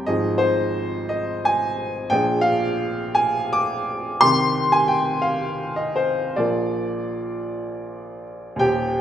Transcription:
0.06 G#1 F3 D#4 G#4 D#5
0.38 C5
1.09 D#5
1.45 G#5
2.10 A#1 F3 D4 G#4 G5
2.41 F5
3.15 G#5
3.53 D6
4.21 C2 D#3 C4 G4 C6
4.72 G#5
4.88 G5
5.22 F5
5.76 D#5
5.96 C5
6.36 A#1 F3 F4 A#4 D5
8.56 D#2 G4 G5
8.60 D#1

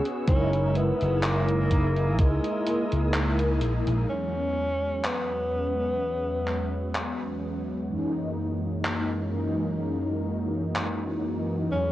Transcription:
Already playing: B3 C#4 F#4 G#4 F#5 C#6 E6
0.06 closed hi-hat
0.26 F#1 G#3 C#4 D#4 E4 A#4 G#5 D#6, kick, closed hi-hat
0.53 closed hi-hat
0.75 B3, closed hi-hat
1.01 F#1, closed hi-hat
1.23 A#3, clap, closed hi-hat
1.49 closed hi-hat
1.70 G#3 A#3 D#4 E4, kick, closed hi-hat
1.96 closed hi-hat
2.18 C#2 G#3, kick, closed hi-hat
2.44 closed hi-hat
2.66 closed hi-hat
2.92 C#2, closed hi-hat
3.14 clap, closed hi-hat
3.39 closed hi-hat
3.61 A#1, closed hi-hat
3.87 A#1, closed hi-hat
4.07 E2 F#3 G#3 B3 C#4 F#4 C#5 E5
5.05 B3, clap
5.51 E2 F#3 G#3 B3 C#4
6.48 clap
6.95 clap
7.89 F#2 E3 G#3 A#3 C#4 D#4 A#4
8.85 clap
9.32 F#2 E3 G#3 A#3 C#4 D#4
10.76 clap
11.70 E2 F#3 G#3 B3 C#4

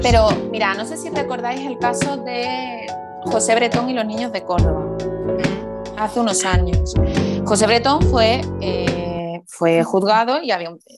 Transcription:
Already playing: A2 F#3 C#4 A4
0.10 A#4, kick
0.27 G3 D4 F4 G4, finger snap, snare, closed hi-hat
0.32 A#3 C5
0.74 A4, closed hi-hat
1.12 F#3 E4 G#5
1.16 A4 B4, closed hi-hat
1.57 closed hi-hat
1.80 F#3 E4 G#5, closed hi-hat
1.84 A4 C#5
2.01 finger snap, snare, closed hi-hat
2.43 A5, closed hi-hat
2.88 F#5, closed hi-hat
3.25 F#3 E4 F#4 G#5
3.29 A4 C#5, closed hi-hat
3.71 E5, finger snap, snare, closed hi-hat
4.14 C#5, closed hi-hat
4.58 A1 A3 E4, kick, closed hi-hat
4.62 F#4 C#5
5.00 F#4, closed hi-hat
5.23 A3 E4 F#4
5.28 C#5
5.44 A4, finger snap, snare, closed hi-hat
5.86 closed hi-hat
6.31 F#4, closed hi-hat
6.53 kick
6.73 kick, closed hi-hat
6.93 A3 E4, kick
6.97 G#1 E4 F#4 C#5
7.13 G1 F3 G3 A4, finger snap, snare, closed hi-hat
7.18 A#4 C5
7.59 F4, closed hi-hat
7.99 F#1 F#3 E4 F#4 G#4, kick, closed hi-hat
8.03 A4 B4
8.42 closed hi-hat
8.64 F#3 E4 G#4
8.69 A4 B4
8.87 finger snap, snare, closed hi-hat

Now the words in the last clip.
Pero mira, no sé si recordáis el caso de José Bretón y los niños de Córdoba. Mm. hace unos años. José Bretón fue, eh, fue juzgado y había un